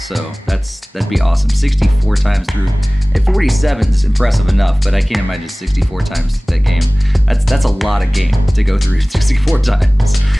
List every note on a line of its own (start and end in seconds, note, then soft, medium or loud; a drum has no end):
0.00 shaker soft
0.15 mid tom medium
0.15 shaker medium
0.34 shaker soft
0.48 kick loud
0.48 shaker soft
0.68 shaker soft
0.82 shaker medium
1.00 mid tom medium
1.00 shaker soft
1.15 2.39 G1 loud
1.15 kick loud
1.15 shaker soft
1.34 shaker soft
1.49 shaker medium
1.68 shaker soft
1.82 kick loud
1.82 mid tom medium
1.82 shaker soft
2.01 shaker soft
2.16 shaker medium
2.35 shaker soft
2.48 3.73 G1 medium
2.48 finger snap medium
2.48 kick loud
2.48 shaker soft
2.67 mid tom medium
2.67 shaker soft
2.83 shaker medium
3.01 shaker soft
3.15 kick loud
3.15 shaker soft
3.34 shaker soft
3.49 mid tom medium
3.49 shaker medium
3.68 shaker soft
3.82 5.06 G1 loud
3.82 kick loud
3.82 shaker soft
4.01 shaker soft
4.16 shaker medium
4.34 mid tom medium
4.34 shaker soft
4.49 kick loud
4.49 shaker soft
4.67 shaker soft
4.82 shaker medium
5.01 shaker soft
5.15 finger snap medium
5.15 kick loud
5.15 mid tom medium
5.15 shaker soft
5.34 shaker soft
5.49 shaker medium
5.67 6.06 G1 loud
5.67 shaker soft
5.82 kick loud
5.82 shaker soft
6.00 mid tom medium
6.00 shaker soft
6.15 6.37 D1 medium
6.15 shaker medium
6.34 shaker soft
6.48 7.73 G1 loud
6.48 kick medium
6.48 shaker soft
6.66 mid tom medium
6.66 shaker soft
6.81 closed hi-hat medium
6.81 shaker medium
7.00 shaker soft
7.15 kick loud
7.15 shaker soft
7.33 shaker soft
7.47 closed hi-hat medium
7.47 mid tom medium
7.47 shaker medium
7.67 shaker soft
7.81 9.06 G1 loud
7.81 finger snap medium
7.81 kick loud
7.81 shaker soft
8.00 shaker soft
8.14 closed hi-hat medium
8.14 shaker medium
8.33 mid tom medium
8.33 shaker soft
8.48 kick loud
8.48 shaker soft
8.67 shaker soft
8.81 closed hi-hat medium
8.81 shaker medium
9.00 shaker soft
9.14 10.38 G1 loud
9.14 kick medium
9.14 mid tom medium
9.14 shaker soft
9.34 shaker soft
9.48 closed hi-hat medium
9.48 shaker medium
9.67 shaker soft
9.82 kick loud
9.82 shaker soft
10.00 mid tom medium
10.00 shaker soft
10.14 closed hi-hat medium
10.14 shaker medium
10.34 shaker soft